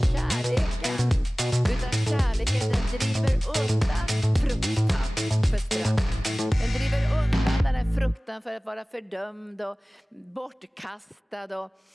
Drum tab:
CC |----------------|----------------|----------------|x---------------|
HH |xxoxxxoxxxoxxxox|xxoxxxoxxxoxxxox|xxoxxxoxxxoxxxox|----------------|
SH |xxxxxxxxxxxxxxxx|xxxxxxxxxxxxxxxx|xxxxxxxxxxxxxxxx|----------------|
SD |----o-------o---|----o-------o---|----o-------o---|------oo--------|
BD |o---o---o---o---|o---o---o---o---|o---o---o---o---|o-------o-------|

CC |----------------|
HH |----------------|
SH |----------------|
SD |----------------|
BD |----------------|